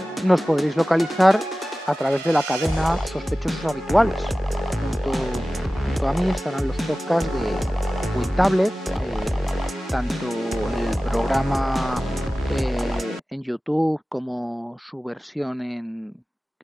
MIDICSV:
0, 0, Header, 1, 9, 480
1, 0, Start_track
1, 0, Key_signature, 3, "minor"
1, 0, Tempo, 413793
1, 1157, Time_signature, 4, 2, 24, 8
1, 15305, End_track
2, 0, Start_track
2, 0, Title_t, "Synth pluck"
2, 0, Program_c, 0, 84
2, 0, Note_on_c, 0, 81, 93
2, 1061, Note_off_c, 0, 81, 0
2, 1157, Note_on_c, 0, 78, 104
2, 1232, Note_off_c, 0, 78, 0
2, 1277, Note_on_c, 0, 66, 66
2, 1352, Note_off_c, 0, 66, 0
2, 1396, Note_on_c, 0, 66, 63
2, 1472, Note_off_c, 0, 66, 0
2, 1517, Note_on_c, 0, 80, 95
2, 1592, Note_off_c, 0, 80, 0
2, 1637, Note_on_c, 0, 66, 64
2, 1712, Note_off_c, 0, 66, 0
2, 1757, Note_on_c, 0, 66, 64
2, 1832, Note_off_c, 0, 66, 0
2, 1877, Note_on_c, 0, 81, 98
2, 2981, Note_off_c, 0, 81, 0
2, 15305, End_track
3, 0, Start_track
3, 0, Title_t, "Supersaw synth"
3, 0, Program_c, 1, 81
3, 0, Note_on_c, 1, 42, 74
3, 0, Note_on_c, 1, 49, 69
3, 0, Note_on_c, 1, 57, 70
3, 0, Note_on_c, 1, 66, 88
3, 2071, Note_off_c, 1, 42, 0
3, 2071, Note_off_c, 1, 49, 0
3, 2071, Note_off_c, 1, 57, 0
3, 2088, Note_off_c, 1, 66, 0
3, 3077, Note_on_c, 1, 54, 79
3, 3077, Note_on_c, 1, 61, 74
3, 3077, Note_on_c, 1, 68, 72
3, 3077, Note_on_c, 1, 69, 89
3, 6879, Note_off_c, 1, 68, 0
3, 6917, Note_on_c, 1, 66, 72
3, 10711, Note_off_c, 1, 69, 0
3, 10719, Note_off_c, 1, 66, 0
3, 10757, Note_on_c, 1, 64, 72
3, 10757, Note_on_c, 1, 68, 88
3, 14558, Note_off_c, 1, 68, 0
3, 14597, Note_on_c, 1, 66, 93
3, 15305, Note_off_c, 1, 54, 0
3, 15305, Note_off_c, 1, 61, 0
3, 15305, Note_off_c, 1, 64, 0
3, 15305, Note_off_c, 1, 66, 0
3, 15305, End_track
4, 0, Start_track
4, 0, Title_t, "Detuned saw bass"
4, 0, Program_c, 2, 39
4, 4516, Note_on_c, 2, 30, 92
4, 4737, Note_off_c, 2, 30, 0
4, 5476, Note_on_c, 2, 33, 99
4, 5697, Note_off_c, 2, 33, 0
4, 6196, Note_on_c, 2, 28, 95
4, 6657, Note_off_c, 2, 28, 0
4, 6676, Note_on_c, 2, 37, 98
4, 6897, Note_off_c, 2, 37, 0
4, 8357, Note_on_c, 2, 30, 96
4, 8578, Note_off_c, 2, 30, 0
4, 9316, Note_on_c, 2, 33, 98
4, 9537, Note_off_c, 2, 33, 0
4, 9556, Note_on_c, 2, 30, 98
4, 9777, Note_off_c, 2, 30, 0
4, 12197, Note_on_c, 2, 30, 97
4, 12418, Note_off_c, 2, 30, 0
4, 13157, Note_on_c, 2, 30, 97
4, 13378, Note_off_c, 2, 30, 0
4, 13877, Note_on_c, 2, 28, 99
4, 14338, Note_off_c, 2, 28, 0
4, 14356, Note_on_c, 2, 37, 99
4, 14577, Note_off_c, 2, 37, 0
4, 15305, End_track
5, 0, Start_track
5, 0, Title_t, "Wobble bass"
5, 0, Program_c, 3, 39
5, 3076, Note_on_c, 3, 30, 95
5, 3537, Note_off_c, 3, 30, 0
5, 4757, Note_on_c, 3, 30, 99
5, 5458, Note_off_c, 3, 30, 0
5, 5716, Note_on_c, 3, 30, 97
5, 6177, Note_off_c, 3, 30, 0
5, 6917, Note_on_c, 3, 30, 99
5, 7378, Note_off_c, 3, 30, 0
5, 8597, Note_on_c, 3, 30, 94
5, 9298, Note_off_c, 3, 30, 0
5, 10277, Note_on_c, 3, 30, 100
5, 10738, Note_off_c, 3, 30, 0
5, 10757, Note_on_c, 3, 30, 100
5, 11218, Note_off_c, 3, 30, 0
5, 12436, Note_on_c, 3, 30, 97
5, 13137, Note_off_c, 3, 30, 0
5, 13396, Note_on_c, 3, 30, 97
5, 13857, Note_off_c, 3, 30, 0
5, 14597, Note_on_c, 3, 30, 94
5, 15058, Note_off_c, 3, 30, 0
5, 15305, End_track
6, 0, Start_track
6, 0, Title_t, "Reverse cymbal"
6, 0, Program_c, 4, 119
6, 2117, Note_on_c, 4, 60, 75
6, 3077, Note_off_c, 4, 60, 0
6, 15305, End_track
7, 0, Start_track
7, 0, Title_t, "Riser"
7, 0, Program_c, 5, 103
7, 0, Note_on_c, 5, 60, 75
7, 3077, Note_off_c, 5, 60, 0
7, 15305, End_track
8, 0, Start_track
8, 0, Title_t, "Sub drop"
8, 0, Program_c, 6, 103
8, 3077, Note_on_c, 6, 60, 74
8, 4997, Note_off_c, 6, 60, 0
8, 15305, End_track
9, 0, Start_track
9, 0, Title_t, "Drums"
9, 197, Note_on_c, 9, 36, 93
9, 197, Note_on_c, 9, 38, 80
9, 197, Note_on_c, 9, 42, 77
9, 313, Note_off_c, 9, 36, 0
9, 313, Note_off_c, 9, 38, 0
9, 313, Note_off_c, 9, 42, 0
9, 437, Note_on_c, 9, 38, 85
9, 437, Note_on_c, 9, 42, 53
9, 553, Note_off_c, 9, 38, 0
9, 553, Note_off_c, 9, 42, 0
9, 677, Note_on_c, 9, 36, 92
9, 677, Note_on_c, 9, 38, 88
9, 677, Note_on_c, 9, 42, 86
9, 793, Note_off_c, 9, 36, 0
9, 793, Note_off_c, 9, 38, 0
9, 793, Note_off_c, 9, 42, 0
9, 917, Note_on_c, 9, 38, 94
9, 1033, Note_off_c, 9, 38, 0
9, 1157, Note_on_c, 9, 36, 96
9, 1157, Note_on_c, 9, 38, 87
9, 1157, Note_on_c, 9, 42, 73
9, 1273, Note_off_c, 9, 36, 0
9, 1273, Note_off_c, 9, 38, 0
9, 1273, Note_off_c, 9, 42, 0
9, 1277, Note_on_c, 9, 38, 83
9, 1393, Note_off_c, 9, 38, 0
9, 1397, Note_on_c, 9, 38, 96
9, 1397, Note_on_c, 9, 42, 52
9, 1513, Note_off_c, 9, 38, 0
9, 1513, Note_off_c, 9, 42, 0
9, 1517, Note_on_c, 9, 38, 82
9, 1633, Note_off_c, 9, 38, 0
9, 1637, Note_on_c, 9, 36, 98
9, 1637, Note_on_c, 9, 38, 95
9, 1637, Note_on_c, 9, 42, 73
9, 1753, Note_off_c, 9, 36, 0
9, 1753, Note_off_c, 9, 38, 0
9, 1753, Note_off_c, 9, 42, 0
9, 1757, Note_on_c, 9, 38, 82
9, 1873, Note_off_c, 9, 38, 0
9, 1877, Note_on_c, 9, 38, 103
9, 1877, Note_on_c, 9, 42, 56
9, 1993, Note_off_c, 9, 38, 0
9, 1993, Note_off_c, 9, 42, 0
9, 1997, Note_on_c, 9, 38, 93
9, 2113, Note_off_c, 9, 38, 0
9, 3077, Note_on_c, 9, 36, 119
9, 3077, Note_on_c, 9, 42, 84
9, 3077, Note_on_c, 9, 49, 101
9, 3193, Note_off_c, 9, 36, 0
9, 3193, Note_off_c, 9, 42, 0
9, 3193, Note_off_c, 9, 49, 0
9, 3317, Note_on_c, 9, 42, 59
9, 3433, Note_off_c, 9, 42, 0
9, 3557, Note_on_c, 9, 42, 83
9, 3673, Note_off_c, 9, 42, 0
9, 3796, Note_on_c, 9, 36, 60
9, 3797, Note_on_c, 9, 42, 59
9, 3912, Note_off_c, 9, 36, 0
9, 3913, Note_off_c, 9, 42, 0
9, 4037, Note_on_c, 9, 38, 115
9, 4037, Note_on_c, 9, 42, 78
9, 4153, Note_off_c, 9, 38, 0
9, 4153, Note_off_c, 9, 42, 0
9, 4277, Note_on_c, 9, 42, 58
9, 4393, Note_off_c, 9, 42, 0
9, 4517, Note_on_c, 9, 42, 88
9, 4633, Note_off_c, 9, 42, 0
9, 4996, Note_on_c, 9, 36, 123
9, 4997, Note_on_c, 9, 42, 81
9, 5112, Note_off_c, 9, 36, 0
9, 5113, Note_off_c, 9, 42, 0
9, 5237, Note_on_c, 9, 42, 55
9, 5353, Note_off_c, 9, 42, 0
9, 5477, Note_on_c, 9, 42, 80
9, 5593, Note_off_c, 9, 42, 0
9, 5716, Note_on_c, 9, 36, 65
9, 5717, Note_on_c, 9, 42, 61
9, 5832, Note_off_c, 9, 36, 0
9, 5833, Note_off_c, 9, 42, 0
9, 5956, Note_on_c, 9, 38, 118
9, 5956, Note_on_c, 9, 42, 79
9, 6072, Note_off_c, 9, 38, 0
9, 6072, Note_off_c, 9, 42, 0
9, 6197, Note_on_c, 9, 42, 58
9, 6313, Note_off_c, 9, 42, 0
9, 6437, Note_on_c, 9, 42, 92
9, 6553, Note_off_c, 9, 42, 0
9, 6557, Note_on_c, 9, 36, 62
9, 6673, Note_off_c, 9, 36, 0
9, 6917, Note_on_c, 9, 36, 124
9, 6917, Note_on_c, 9, 42, 80
9, 7033, Note_off_c, 9, 36, 0
9, 7033, Note_off_c, 9, 42, 0
9, 7157, Note_on_c, 9, 42, 53
9, 7273, Note_off_c, 9, 42, 0
9, 7396, Note_on_c, 9, 42, 82
9, 7512, Note_off_c, 9, 42, 0
9, 7637, Note_on_c, 9, 36, 63
9, 7637, Note_on_c, 9, 42, 56
9, 7753, Note_off_c, 9, 36, 0
9, 7753, Note_off_c, 9, 42, 0
9, 7877, Note_on_c, 9, 38, 123
9, 7877, Note_on_c, 9, 42, 80
9, 7993, Note_off_c, 9, 38, 0
9, 7993, Note_off_c, 9, 42, 0
9, 8117, Note_on_c, 9, 42, 53
9, 8233, Note_off_c, 9, 42, 0
9, 8357, Note_on_c, 9, 42, 89
9, 8473, Note_off_c, 9, 42, 0
9, 8837, Note_on_c, 9, 36, 122
9, 8837, Note_on_c, 9, 42, 74
9, 8953, Note_off_c, 9, 36, 0
9, 8953, Note_off_c, 9, 42, 0
9, 9077, Note_on_c, 9, 42, 52
9, 9193, Note_off_c, 9, 42, 0
9, 9316, Note_on_c, 9, 42, 78
9, 9432, Note_off_c, 9, 42, 0
9, 9556, Note_on_c, 9, 36, 65
9, 9556, Note_on_c, 9, 42, 58
9, 9672, Note_off_c, 9, 36, 0
9, 9672, Note_off_c, 9, 42, 0
9, 9797, Note_on_c, 9, 38, 121
9, 9797, Note_on_c, 9, 42, 74
9, 9913, Note_off_c, 9, 38, 0
9, 9913, Note_off_c, 9, 42, 0
9, 10036, Note_on_c, 9, 42, 52
9, 10152, Note_off_c, 9, 42, 0
9, 10277, Note_on_c, 9, 42, 82
9, 10393, Note_off_c, 9, 42, 0
9, 10397, Note_on_c, 9, 36, 65
9, 10513, Note_off_c, 9, 36, 0
9, 10756, Note_on_c, 9, 36, 118
9, 10757, Note_on_c, 9, 42, 76
9, 10872, Note_off_c, 9, 36, 0
9, 10873, Note_off_c, 9, 42, 0
9, 10997, Note_on_c, 9, 42, 52
9, 11113, Note_off_c, 9, 42, 0
9, 11237, Note_on_c, 9, 42, 74
9, 11353, Note_off_c, 9, 42, 0
9, 11477, Note_on_c, 9, 36, 61
9, 11477, Note_on_c, 9, 42, 56
9, 11593, Note_off_c, 9, 36, 0
9, 11593, Note_off_c, 9, 42, 0
9, 11716, Note_on_c, 9, 38, 121
9, 11716, Note_on_c, 9, 42, 77
9, 11832, Note_off_c, 9, 38, 0
9, 11832, Note_off_c, 9, 42, 0
9, 11957, Note_on_c, 9, 42, 51
9, 12073, Note_off_c, 9, 42, 0
9, 12197, Note_on_c, 9, 42, 79
9, 12313, Note_off_c, 9, 42, 0
9, 12676, Note_on_c, 9, 36, 113
9, 12676, Note_on_c, 9, 42, 72
9, 12792, Note_off_c, 9, 36, 0
9, 12792, Note_off_c, 9, 42, 0
9, 12916, Note_on_c, 9, 42, 52
9, 13032, Note_off_c, 9, 42, 0
9, 13157, Note_on_c, 9, 42, 76
9, 13273, Note_off_c, 9, 42, 0
9, 13397, Note_on_c, 9, 36, 57
9, 13397, Note_on_c, 9, 42, 52
9, 13513, Note_off_c, 9, 36, 0
9, 13513, Note_off_c, 9, 42, 0
9, 13637, Note_on_c, 9, 38, 116
9, 13637, Note_on_c, 9, 42, 75
9, 13753, Note_off_c, 9, 38, 0
9, 13753, Note_off_c, 9, 42, 0
9, 13877, Note_on_c, 9, 42, 52
9, 13993, Note_off_c, 9, 42, 0
9, 14117, Note_on_c, 9, 42, 83
9, 14233, Note_off_c, 9, 42, 0
9, 14237, Note_on_c, 9, 36, 58
9, 14353, Note_off_c, 9, 36, 0
9, 14597, Note_on_c, 9, 36, 116
9, 14597, Note_on_c, 9, 42, 73
9, 14713, Note_off_c, 9, 36, 0
9, 14713, Note_off_c, 9, 42, 0
9, 14837, Note_on_c, 9, 42, 53
9, 14953, Note_off_c, 9, 42, 0
9, 15077, Note_on_c, 9, 42, 77
9, 15193, Note_off_c, 9, 42, 0
9, 15305, End_track
0, 0, End_of_file